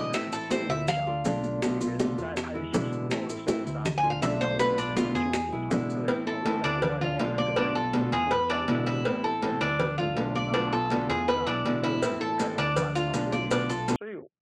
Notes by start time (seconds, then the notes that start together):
Already playing: A1 B2 D3 G#3 B3 E4 D#5
0.13 E3 A3 C4 E4 E5, high bongo, high conga, maracas
0.32 A3 C4 E4 A4, high bongo, high conga, maracas
0.51 E3 A3 C4 E4 C5, high bongo, high conga, maracas
0.69 D2 A3 C4 E4 E5, high bongo, high conga, maracas
0.88 F5, muted nylon-string guitar stroke, high bongo, high conga, low conga, maracas
1.06 A3 D4 F4, high bongo, high conga
1.25 B1 D3 A3 D4 F4, high bongo, low bongo, high conga, maracas
1.44 high conga, maracas
1.62 B2 D3 A3 B3 F4, high bongo, high conga, maracas
1.80 A3 B3 F4, high bongo, high conga, maracas
1.99 B2 D3 A3 B3 F4, high bongo, high conga, maracas
2.17 E2 A3 B3 F4, high bongo, high conga, maracas
2.36 muted nylon-string guitar stroke, high bongo, high conga, maracas
2.54 G#3 B3 E4, high bongo, high conga
2.72 A1 B2 D3 G#3 B3 E4, high bongo, low bongo, high conga, maracas
2.92 high conga, maracas
3.10 E3 A3 C4 E4, high bongo, maracas
3.28 A3 C4 E4, high bongo, high conga, maracas
3.47 E3 A3 C4 E4, high bongo, high conga, maracas
3.65 D2 A3 C4 E4, high bongo, high conga, maracas
3.84 muted nylon-string guitar stroke, high bongo, high conga, low conga, maracas
3.98 G#5
4.03 A3 D4 F4, high bongo
4.10 F5
4.21 B1 D3 A3 D4 F4 E5, high bongo, low bongo, high conga, maracas
4.41 C5, high conga, maracas
4.59 B2 D3 A3 B3 F4 B4, high bongo, high conga, maracas
4.78 A3 B3 D4 F4, high bongo, maracas
4.96 B2 D3 A3 B3 F4, high bongo, high conga, maracas
5.15 E2 A3 B3 F4 G#4, high bongo, high conga, maracas
5.33 muted nylon-string guitar stroke, high bongo, maracas
5.52 B1 G#3 B3 E4, high bongo, high conga
5.70 A1 B2 D3 G#3 B3 E4, high bongo, low bongo, high conga, maracas
5.90 high conga, maracas
6.08 E3 A3 C4 E4, cowbell, high conga
6.27 A3 C4 E4 A4
6.45 E3 A3 C4 E4, cowbell, high conga
6.63 D2 A3 C4 D4 E4, cowbell, high conga
6.82 muted nylon-string guitar stroke, cowbell, high conga, low conga
7.01 A3 D4 F4, high conga, low conga
7.19 B1 D3 A3 D4 F4, cowbell, high conga
7.38 D5, high conga
7.56 B2 D3 A3 B3 D4 F4, cowbell
7.75 A3 B3 F4 A4, high conga
7.93 B2 D3 A3 B3 F4, cowbell, high conga
8.12 E2 A3 B3 F4 G#4, cowbell, high conga
8.31 B4, muted nylon-string guitar stroke, cowbell
8.49 G#3 B3 D4 E4, cowbell, high conga
8.67 A1 B2 D3 G#3 B3 E4, cowbell, high conga
8.86 E4, cowbell, high conga
9.05 E3 A3 C4 E4, cowbell
9.23 A3 C4 E4 A4, high conga
9.42 E3 A3 C4 E4, cowbell, high conga
9.60 D2 A3 C4 D4 E4, cowbell, high conga
9.79 muted nylon-string guitar stroke, cowbell, high conga, low conga
9.98 A3 D4 F4, high conga, low conga
10.16 B1 D3 A3 D4 F4, cowbell, high conga
10.35 D5, high conga
10.54 B2 D3 A3 B3 D4 F4, cowbell, high conga
10.72 A3 B3 F4 A4, high conga
10.90 B2 D3 A3 B3 F4, cowbell, high conga
11.09 E2 A3 B3 F4 G#4, cowbell, high conga
11.28 B4, muted nylon-string guitar stroke, cowbell
11.46 B1 G#3 B3 D4 E4, cowbell, high conga
11.65 A1 B2 D3 G#3 B3 E4, cowbell, high conga
11.84 E4, cowbell, high conga
12.02 E3 A3 C4 E4, cowbell, maracas
12.20 A3 C4 E4 A4, high conga
12.39 E3 A3 C4 E4, cowbell, high conga, maracas
12.57 D2 A3 C4 D4 E4, cowbell, high conga, maracas
12.76 muted nylon-string guitar stroke, cowbell, high conga, low conga, maracas
12.95 A3 D4 F4, high conga, maracas
13.13 B1 D3 A3 D4 F4, cowbell, high conga, maracas
13.32 D5, high conga, maracas
13.51 B2 D3 A3 B3 D4 F4, cowbell, high conga, maracas
13.69 A3 B3 F4 A4, high conga, maracas
13.88 B2 D3 A3 B3 F4, cowbell, high conga, maracas